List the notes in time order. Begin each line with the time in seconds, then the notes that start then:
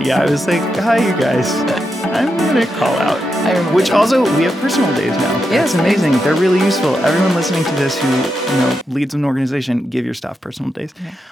Already playing: F#3 A3 D4 A4, riser
0.05 open hi-hat
0.16 F#3 A3 D4 E4, closed hi-hat, high woodblock
0.28 kick, snare, closed hi-hat
0.40 closed hi-hat
0.51 F#3 A3 D4 F#4 A4 E5, open hi-hat
0.63 closed hi-hat
0.75 F#3 A3 D4 A4 D5, kick, snare, closed hi-hat
0.87 closed hi-hat
0.98 F#3 A3 D4 F#4 A4 F#5, open hi-hat
1.10 closed hi-hat
1.22 kick, snare, closed hi-hat
1.33 F#3 A3 D4 E4, closed hi-hat
1.45 F#3 A3 D4 A4 D5, open hi-hat
1.57 closed hi-hat
1.68 F#3 A3 D4 F#4 A4 D5, kick, snare, closed hi-hat
1.80 open hi-hat
1.92 open hi-hat
2.03 F#3 A3 D4 E4, closed hi-hat, high woodblock
2.15 kick, snare, closed hi-hat
2.27 closed hi-hat, high woodblock
2.38 F#3 A3 D4 F#4 A4 E5, open hi-hat
2.51 closed hi-hat
2.62 F#3 A3 D4 A4 D5, kick, snare, closed hi-hat
2.74 closed hi-hat
2.85 F#3 A3 D4 A4 B4 E5, open hi-hat, high woodblock
2.97 F#3 A3 D4 A4 E5, closed hi-hat
3.09 kick, snare, closed hi-hat
3.20 F#3 A3 D4 F#4, closed hi-hat
3.32 open hi-hat
3.44 F#3 A3 D4 E4, closed hi-hat
3.55 G3 B3 D4 G4 B4 D5, kick, snare, closed hi-hat
3.68 closed hi-hat
3.79 snare, open hi-hat
3.91 G3 B3 D4 E4, closed hi-hat, high woodblock
4.03 kick, snare, closed hi-hat
4.15 closed hi-hat
4.26 G3 B3 D4 G4 B4 E5, snare, open hi-hat
4.38 closed hi-hat
4.50 G3 B3 D4 B4 D5, kick, snare, closed hi-hat
4.61 closed hi-hat
4.72 G3 B3 D4 G4 B4 G5, snare, open hi-hat
4.85 closed hi-hat
4.97 kick, snare, closed hi-hat
5.08 G3 B3 D4 E4, closed hi-hat
5.20 G3 B3 D4 B4 D5, snare, open hi-hat
5.32 closed hi-hat
5.43 G3 B3 D4 G4 B4 D5, kick, snare, closed hi-hat
5.55 open hi-hat
5.67 snare, open hi-hat
5.78 G3 B3 D4 E4, closed hi-hat, high woodblock
5.90 kick, snare, closed hi-hat
6.02 closed hi-hat
6.13 G3 B3 D4 G4 B4 E5, snare, open hi-hat
6.26 closed hi-hat
6.37 G3 B3 D4 B4 D5, kick, snare, closed hi-hat
6.49 closed hi-hat
6.60 G3 B3 D4 G4 B4 G5, snare, open hi-hat, high woodblock
6.72 closed hi-hat
6.84 kick, snare, closed hi-hat
6.95 G3 B3 D4 E4, closed hi-hat
7.08 G3 B3 D4 B4 D5, snare, open hi-hat
7.19 closed hi-hat
7.30 F#3 B3 D4 F#4 B4 D5, kick, snare, closed hi-hat
7.43 snare, closed hi-hat
7.54 snare, open hi-hat
7.66 F#3 B3 D4 E4, snare, closed hi-hat, high woodblock
7.78 kick, snare, closed hi-hat
7.90 snare, closed hi-hat
8.01 F#3 B3 D4 F#4 B4 E5, snare, open hi-hat
8.13 snare, closed hi-hat
8.25 F#3 B3 D4 B4 D5, kick, snare, closed hi-hat
8.37 snare, closed hi-hat
8.48 F#3 B3 D4 F#4 B4 F#5, snare, open hi-hat
8.60 snare, closed hi-hat
8.72 kick, snare, closed hi-hat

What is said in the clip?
Yeah, I was like, hi, you guys. I'm gonna call out. I remember Which also we have personal days now. Yes, That's amazing. They're really useful. Everyone listening to this who you know leads an organization, give your staff personal days.